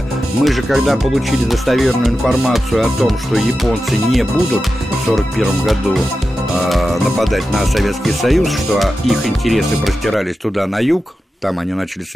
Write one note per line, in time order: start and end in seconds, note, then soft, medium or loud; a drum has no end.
0.00 0.71 G3 medium
0.00 0.72 C4 medium
0.00 10.14 C4 medium
0.00 0.72 E4 medium
0.00 0.72 B4 medium
0.00 8.01 B5 medium
0.00 8.01 E6 medium
0.10 0.20 C2 medium
0.10 0.20 C4 medium
0.10 closed hi-hat medium
0.23 open hi-hat medium
0.23 high conga medium
0.23 low conga medium
0.37 0.43 C4 medium
0.37 closed hi-hat medium
0.48 0.56 C4 medium
0.48 kick loud
0.48 clap loud
0.48 closed hi-hat loud
0.62 closed hi-hat medium
0.62 high conga medium
0.62 low conga medium
0.73 0.86 C2 medium
0.73 2.02 G3 medium
0.73 2.02 C4 medium
0.73 2.02 E4 medium
0.73 0.82 C5 medium
0.73 2.03 B5 loud
0.73 open hi-hat loud
0.89 0.98 A2 medium
0.89 closed hi-hat medium
1.00 1.08 E4 medium
1.00 kick loud
1.00 closed hi-hat medium
1.00 high conga medium
1.15 1.49 C2 loud
1.15 closed hi-hat medium
1.26 1.31 C4 medium
1.26 open hi-hat medium
1.41 closed hi-hat medium
1.41 high conga medium
1.52 1.60 C4 medium
1.52 kick loud
1.52 clap loud
1.52 closed hi-hat loud
1.66 1.73 C4 medium
1.66 closed hi-hat medium
1.78 1.90 C2 loud
1.78 cross-stick medium
1.78 open hi-hat loud
1.78 high conga medium
1.92 1.97 E4 medium
1.92 closed hi-hat soft
2.04 2.16 C2 medium
2.04 2.80 G3 medium
2.04 2.80 C4 medium
2.04 2.81 E4 medium
2.04 2.81 B4 medium
2.04 kick loud
2.04 closed hi-hat loud
2.19 2.28 C2 medium
2.19 2.28 C4 medium
2.19 closed hi-hat medium
2.31 open hi-hat loud
2.31 high conga medium
2.31 low conga medium
2.45 2.51 C4 medium
2.45 closed hi-hat medium
2.57 2.64 C4 medium
2.57 kick loud
2.57 clap loud
2.57 closed hi-hat loud
2.71 closed hi-hat medium
2.71 high conga medium
2.71 low conga medium
2.82 2.94 C2 medium
2.82 4.10 G3 medium
2.82 4.11 C4 medium
2.82 4.11 E4 medium
2.82 2.91 C5 medium
2.82 4.11 B5 loud
2.82 open hi-hat loud
2.97 3.07 A2 medium
2.97 closed hi-hat medium
3.10 3.17 E4 medium
3.10 kick loud
3.10 closed hi-hat medium
3.10 high conga medium
3.23 3.57 C2 medium
3.23 cross-stick medium
3.23 closed hi-hat soft
3.35 3.40 C4 medium
3.35 open hi-hat loud
3.50 closed hi-hat soft
3.50 high conga medium
3.61 3.69 C4 medium
3.61 kick loud
3.61 clap loud
3.61 closed hi-hat medium
3.76 3.82 C4 medium
3.76 closed hi-hat medium
3.88 3.99 C2 loud
3.88 cross-stick medium
3.88 open hi-hat loud
3.88 high conga medium
4.02 4.06 E4 medium
4.02 closed hi-hat medium
4.13 4.25 C2 medium
4.13 4.89 G3 medium
4.13 4.89 C4 medium
4.13 4.89 E4 medium
4.13 4.90 B4 medium
4.13 kick loud
4.13 closed hi-hat loud
4.28 4.37 C2 medium
4.28 4.37 C4 medium
4.28 closed hi-hat medium
4.39 open hi-hat loud
4.39 high conga medium
4.39 low conga medium
4.53 4.60 C4 medium
4.53 closed hi-hat soft
4.65 4.73 C4 medium
4.65 kick loud
4.65 clap loud
4.65 closed hi-hat loud
4.80 closed hi-hat soft
4.80 high conga medium
4.80 low conga medium
4.91 5.03 C2 medium
4.91 6.19 G3 medium
4.91 6.19 C4 medium
4.91 6.20 E4 medium
4.91 4.99 C5 medium
4.91 6.20 B5 loud
4.91 open hi-hat loud
5.05 5.16 A2 medium
5.05 closed hi-hat soft
5.18 5.25 E4 medium
5.18 kick loud
5.18 closed hi-hat medium
5.18 high conga medium
5.32 5.66 C2 loud
5.32 closed hi-hat medium
5.44 5.49 C4 medium
5.44 open hi-hat loud
5.59 closed hi-hat soft
5.59 high conga medium
5.70 5.77 C4 medium
5.70 kick loud
5.70 clap loud
5.70 closed hi-hat medium
5.84 5.91 C4 medium
5.84 closed hi-hat soft
5.96 6.07 C2 loud
5.96 cross-stick medium
5.96 open hi-hat loud
5.96 high conga medium
6.10 6.14 E4 medium
6.10 closed hi-hat soft
6.21 6.33 C2 loud
6.21 6.97 G3 medium
6.21 6.98 C4 medium
6.21 6.98 E4 medium
6.21 6.98 B4 medium
6.21 kick loud
6.21 closed hi-hat medium
6.37 6.46 C2 medium
6.37 6.46 C4 medium
6.37 closed hi-hat soft
6.48 open hi-hat loud
6.48 high conga medium
6.48 low conga medium
6.62 6.69 C4 medium
6.62 closed hi-hat medium
6.73 6.82 C4 medium
6.73 kick loud
6.73 clap loud
6.73 closed hi-hat medium
6.88 closed hi-hat soft
6.88 high conga medium
6.88 low conga medium
7.00 7.12 C2 medium
7.00 7.50 G3 medium
7.00 7.50 C4 medium
7.00 7.51 E4 medium
7.00 7.08 C5 medium
7.00 7.51 B5 loud
7.00 open hi-hat loud
7.15 7.24 A2 medium
7.15 closed hi-hat soft
7.27 7.34 E4 medium
7.27 kick loud
7.27 closed hi-hat medium
7.27 high conga medium
7.40 7.75 C2 loud
7.40 cross-stick medium
7.40 closed hi-hat medium
7.52 8.03 G3 medium
7.52 8.04 C4 medium
7.52 7.57 C4 medium
7.52 8.04 E4 medium
7.52 8.04 B5 medium
7.52 open hi-hat loud
7.67 kick medium
7.67 closed hi-hat soft
7.67 high conga medium
7.78 7.90 G2 loud
7.78 7.86 C4 medium
7.78 kick loud
7.78 clap loud
7.78 closed hi-hat medium
7.93 7.99 C4 medium
7.93 closed hi-hat soft
8.05 8.16 D2 medium
8.05 10.14 F5 medium
8.05 10.14 D6 medium
8.05 cross-stick medium
8.05 open hi-hat loud
8.05 high conga medium
8.19 8.23 F4 medium
8.19 closed hi-hat soft
8.30 8.42 D2 medium
8.30 9.06 A3 medium
8.30 9.06 D4 medium
8.30 9.07 F4 medium
8.30 9.07 C5 medium
8.30 kick loud
8.30 closed hi-hat medium
8.30 shaker medium
8.44 8.55 D2 medium
8.44 8.54 D4 medium
8.44 closed hi-hat medium
8.44 shaker soft
8.57 open hi-hat loud
8.57 high conga medium
8.57 low conga medium
8.57 shaker medium
8.71 8.77 D4 medium
8.71 closed hi-hat medium
8.71 shaker soft
8.82 8.90 D4 medium
8.82 kick loud
8.82 clap loud
8.82 closed hi-hat medium
8.82 shaker soft
8.97 closed hi-hat medium
8.97 high conga medium
8.97 low conga medium
9.08 9.20 D2 medium
9.08 10.14 A3 medium
9.08 10.14 D4 medium
9.08 10.14 F4 medium
9.08 10.14 C5 loud
9.08 9.17 D5 medium
9.08 open hi-hat loud
9.08 shaker medium
9.23 9.33 B2 medium
9.23 closed hi-hat medium
9.23 shaker soft
9.35 9.47 D2 soft
9.35 9.43 F4 medium
9.35 kick loud
9.35 closed hi-hat loud
9.35 high conga medium
9.35 shaker soft
9.49 9.83 D2 loud
9.49 closed hi-hat medium
9.49 shaker soft
9.62 9.66 D4 medium
9.62 open hi-hat loud
9.62 shaker medium
9.75 closed hi-hat medium
9.75 high conga medium
9.75 shaker soft
9.88 9.95 D4 medium
9.88 kick loud
9.88 clap loud
9.88 closed hi-hat medium
9.88 shaker soft
10.01 10.08 D4 medium
10.01 closed hi-hat medium
10.01 shaker soft